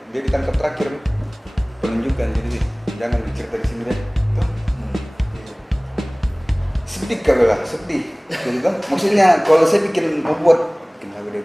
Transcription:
0.27 upright bass E1, kick, closed hi-hat
0.41 snare
0.53 upright bass B1, kick, closed hi-hat
0.80 snare, closed hi-hat
1.05 upright bass G#1, kick, closed hi-hat
1.19 upright bass A1
1.32 closed hi-hat
1.45 muted upright bass stroke, snare
1.58 upright bass B1, kick, closed hi-hat
1.83 snare, closed hi-hat
2.10 upright bass C2, kick, closed hi-hat
2.35 upright bass C2, kick, closed hi-hat
2.49 snare
2.61 upright bass A1, kick, closed hi-hat
2.88 snare, closed hi-hat
3.12 upright bass B1, kick, closed hi-hat
3.25 upright bass C2, snare
3.38 closed hi-hat
3.51 muted upright bass stroke
3.64 upright bass B1, kick, closed hi-hat
3.90 upright bass G1, snare, closed hi-hat
4.16 upright bass G#1, kick, closed hi-hat
4.42 upright bass A1, kick, closed hi-hat
4.56 snare
4.68 upright bass C2, kick, closed hi-hat
4.95 snare, closed hi-hat
5.19 upright bass A1, kick, closed hi-hat
5.33 upright bass B1, snare
5.46 closed hi-hat
5.58 muted upright bass stroke
5.71 upright bass C2, kick, closed hi-hat
5.98 snare, closed hi-hat
6.23 upright bass E1, kick, closed hi-hat
6.49 upright bass F1, kick, closed hi-hat
6.75 upright bass F1, kick, closed hi-hat
7.02 snare, closed hi-hat
7.27 upright bass E1, kick, closed hi-hat
7.41 upright bass F1, snare
7.54 snare
7.67 muted upright bass stroke
7.79 upright bass G1, snare
8.05 upright bass D#1, snare
8.19 snare
8.31 upright bass E1, snare
8.45 snare

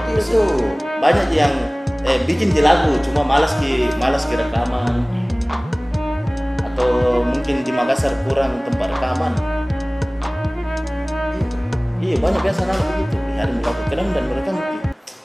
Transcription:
Already playing: 808-style bass A#1, cello D#4
0.16 808-style bass A#1, kick
0.27 cello F4
0.37 cello D#4
0.48 808-style bass G#1, closed hi-hat
0.58 808-style bass A#1, cello C#4, closed hi-hat
0.80 cello D#4, closed hi-hat
1.13 808-style bass A#1, cello C#4, kick
1.23 closed hi-hat
1.34 808-style bass A#2
1.44 808-style bass A#1, kick, cross-stick, closed hi-hat
1.87 808-style bass A#1, kick, closed hi-hat
1.99 closed hi-hat
2.09 clap
2.20 808-style bass F2
2.30 cello B3, closed hi-hat
2.51 808-style bass A#1, cello D#4, kick, closed hi-hat
2.73 808-style bass B1
2.84 808-style bass A#1, cello C#4, kick
2.94 closed hi-hat
3.16 808-style bass A#1, kick, cross-stick, closed hi-hat
3.37 cello D#4, clap, closed hi-hat
3.48 808-style bass A#2
3.58 808-style bass A#1, kick
3.70 cello F4
3.80 cello D#4
3.91 closed hi-hat
4.01 cello C#4, closed hi-hat
4.23 cello D#4, closed hi-hat
4.55 808-style bass A#1, cello B3, kick
4.66 closed hi-hat
4.77 808-style bass A#2
4.87 808-style bass A#2, kick, cross-stick, closed hi-hat
5.09 cello F#3
5.30 808-style bass C#2, cello A#3, kick, closed hi-hat
5.41 closed hi-hat
5.51 clap
5.63 808-style bass F3
5.73 808-style bass A#1, cello B3, kick, cross-stick, closed hi-hat
5.94 808-style bass A#1, cello D#4, kick, closed hi-hat
6.16 808-style bass A#2
6.27 808-style bass A#1, cello C#4, kick
6.37 closed hi-hat
6.58 808-style bass A#1, kick, cross-stick, closed hi-hat
6.80 cello D#4, clap, closed hi-hat
7.01 808-style bass A#1, kick
7.13 cello F4
7.23 cello D#4
7.34 808-style bass G#1, closed hi-hat
7.44 808-style bass A#1, cello C#4, closed hi-hat
7.65 cello D#4, closed hi-hat
7.98 808-style bass A#1, cello C#4, kick
8.09 closed hi-hat
8.20 808-style bass A#2
8.30 808-style bass A#1, kick, cross-stick, closed hi-hat
8.73 808-style bass A#1, kick, closed hi-hat
8.84 closed hi-hat
8.94 clap
9.06 808-style bass F2
9.16 cello B3, closed hi-hat
9.37 808-style bass A#1, cello D#4, kick, closed hi-hat
9.58 808-style bass B1
9.70 808-style bass A#1, cello C#4, kick
9.80 closed hi-hat
10.01 808-style bass A#1, kick, cross-stick, closed hi-hat
10.23 cello D#4, clap, closed hi-hat
10.34 808-style bass A#2
10.44 808-style bass A#1, kick
10.56 cello F4
10.66 cello D#4
10.77 closed hi-hat
10.87 cello C#4, closed hi-hat
11.08 cello D#4, closed hi-hat
11.41 808-style bass A#1, cello B3, kick
11.51 closed hi-hat
11.63 808-style bass A#2
11.73 808-style bass A#2, kick, cross-stick, closed hi-hat
11.94 cello F#3
12.16 808-style bass C#2, cello A#3, kick, closed hi-hat
12.27 closed hi-hat
12.37 clap
12.48 808-style bass F3
12.58 808-style bass A#1, cello B3, kick, cross-stick, closed hi-hat
12.80 808-style bass A#1, cello D#4, kick
13.01 808-style bass A#2
13.12 808-style bass A#1, cello C#4, kick
13.44 808-style bass A#1, kick, cross-stick
13.66 cello D#4, clap
13.87 808-style bass A#1, kick
13.99 cello F4
14.09 cello D#4
14.20 808-style bass G#1
14.30 808-style bass A#1, cello C#4
14.51 cello D#4
14.84 808-style bass A#1, cello C#4, kick

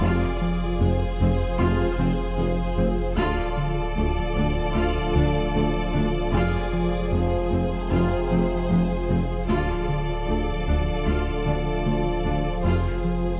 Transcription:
Already playing: synth drone F3 F4, violin section D5
0.01 tuba F1, double bass section F1, sub bass F1, analog synth bass F2, cello section F2, trombone section C3 F3, french horn section G#3 F4, viola section F4, synth drone G#4 F5, violin section G#4
0.41 analog synth bass F3
0.80 tuba F1, double bass section F1, analog synth bass F2, cello section F2, viola section G#3, violin section C5
1.20 tuba F1, double bass section F1, analog synth bass F2, cello section F2, viola section C4
1.59 tuba F1, double bass section F1, cello section F2, analog synth bass F2, trombone section C3 F3, french horn section G#3 F4, viola section F4, felt piano C6
1.99 tuba F1, double bass section F1, cello section F2, analog synth bass F3, viola section C4
2.39 double bass section F1, tuba F1, cello section F2, analog synth bass F3, viola section G#3
2.78 double bass section F1, tuba F1, cello section F2, analog synth bass F3, viola section C4
3.17 sub bass D1, analog synth bass D2, cello section D2, tuba D2, double bass section D2, trombone section D3 F3, synth drone F3 F4 A4, french horn section A3 F4, viola section F4, violin section A4 D5, felt piano A4 A5
3.57 analog synth bass D3
3.96 cello section D2, tuba D2, double bass section D2, analog synth bass D2, viola section A3
4.36 double bass section D2, cello section D2, tuba D2, analog synth bass D2, viola section D4
4.75 tuba D2, double bass section D2, cello section D2, analog synth bass D2, viola section F4
5.15 double bass section D2, cello section D2, tuba D2, analog synth bass D3, viola section D4
5.54 double bass section D2, cello section D2, tuba D2, analog synth bass D3, viola section A3
5.94 double bass section D2, cello section D2, tuba D2, analog synth bass D3, viola section D4
6.33 tuba F1, double bass section F1, sub bass F1, cello section F2, analog synth bass F2, trombone section C3, french horn section G#3, viola section F4, synth drone G#4 F5, violin section G#4, felt piano G#4 G#5
6.73 analog synth bass F3
7.12 double bass section F1, tuba F1, analog synth bass F2, cello section F2, viola section G#3, violin section C5
7.52 double bass section F1, tuba F1, analog synth bass F2, cello section F2, viola section C4
7.91 tuba F1, double bass section F1, analog synth bass F2, cello section F2, viola section F4
8.30 tuba F1, double bass section F1, cello section F2, analog synth bass F3, viola section C4
8.70 double bass section F1, tuba F1, cello section F2, analog synth bass F3, viola section G#3
9.10 tuba F1, double bass section F1, cello section F2, analog synth bass F3, viola section C4
9.49 sub bass D1, double bass section D2, analog synth bass D2, tuba D2, cello section D2, trombone section D3 F3, synth drone F3 F4 A4, french horn section A3 F4, viola section F4, violin section A4 D5
9.88 analog synth bass D3
10.27 analog synth bass D2, cello section D2, tuba D2, double bass section D2, viola section A3, felt piano A5
10.67 analog synth bass D2, tuba D2, cello section D2, double bass section D2, viola section D4
11.07 analog synth bass D2, tuba D2, double bass section D2, cello section D2, viola section F4
11.46 tuba D2, double bass section D2, cello section D2, analog synth bass D3, viola section D4
11.85 tuba D2, double bass section D2, cello section D2, analog synth bass D3, viola section A3
12.25 tuba D2, double bass section D2, cello section D2, analog synth bass D3, viola section D4
12.64 double bass section F1, tuba F1, sub bass F1, analog synth bass F2, cello section F2, trombone section C3, french horn section G#3, viola section F4, violin section G#4 C5, synth drone G#4 F5
13.05 analog synth bass F3

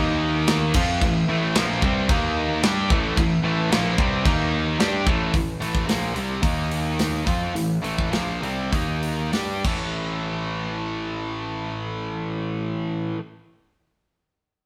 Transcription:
Already playing: picked electric bass D#2, distorted electric guitar D#3 A#3 D#4, analog synth pad D#4 A#4 F5
0.47 snare, crash
0.74 picked electric bass F2, distorted electric guitar F3 C4 F4, analog synth pad A3 E4 B4, kick, crash
1.01 picked electric bass A1, distorted electric guitar A2 E3, kick, crash
1.29 picked electric bass A1, distorted electric guitar A2 E3 A3
1.55 picked electric bass A#1, distorted electric guitar A#2 F3 A#3, snare, crash
1.82 picked electric bass C2, distorted electric guitar C3 G3 C4, kick
2.08 picked electric bass D#2, distorted electric guitar D#3 A#3 D#4, analog synth pad D#4 A#4 F5, kick, crash
2.62 picked electric bass G2, distorted electric guitar G3 D4 G4, analog synth pad A3 E4 B4, snare, crash
2.90 picked electric bass A1, distorted electric guitar A2 E3 A3, kick
3.17 picked electric bass A1, distorted electric guitar A2 E3, kick, crash
3.44 picked electric bass A1, distorted electric guitar A2 E3 A3
3.71 picked electric bass A#1, distorted electric guitar A#2 F3 A#3, snare, crash
3.98 picked electric bass C2, distorted electric guitar C3 G3 C4, kick
4.24 picked electric bass D#2, distorted electric guitar D#3 A#3 D#4, analog synth pad D#4 A#4 F5, kick, crash
4.78 picked electric bass G2, distorted electric guitar G3 D4 G4, analog synth pad A3 E4 B4, snare, crash
5.06 picked electric bass A1, distorted electric guitar A2 E3 A3, kick
5.34 picked electric bass A1, distorted electric guitar A2 E3, kick, open hi-hat
5.60 picked electric bass A1, distorted electric guitar A2 E3 A3, open hi-hat
5.75 kick
5.86 picked electric bass A#1, distorted electric guitar A#2 F3 A#3, snare, open hi-hat
6.14 picked electric bass C2, distorted electric guitar C3 G3 C4, open hi-hat
6.42 picked electric bass D#2, distorted electric guitar D#3 A#3 D#4, kick, open hi-hat
6.72 open hi-hat
6.99 snare, open hi-hat
7.25 picked electric bass F2, distorted electric guitar F3 C4 F4, kick, open hi-hat
7.54 picked electric bass A1, distorted electric guitar A2 E3, open hi-hat
7.82 picked electric bass A1, distorted electric guitar A2 E3 A3, open hi-hat
7.98 kick
8.11 picked electric bass A#1, distorted electric guitar A#2 F3 A#3, snare, open hi-hat
8.42 picked electric bass C2, distorted electric guitar C3 G3 C4, open hi-hat
8.72 picked electric bass D#2, distorted electric guitar D#3 A#3 D#4, kick, open hi-hat
9.03 open hi-hat
9.32 picked electric bass G2, distorted electric guitar G3 D4 G4, snare, open hi-hat
9.64 picked electric bass A1, distorted electric guitar A2 E3 A3, kick, crash

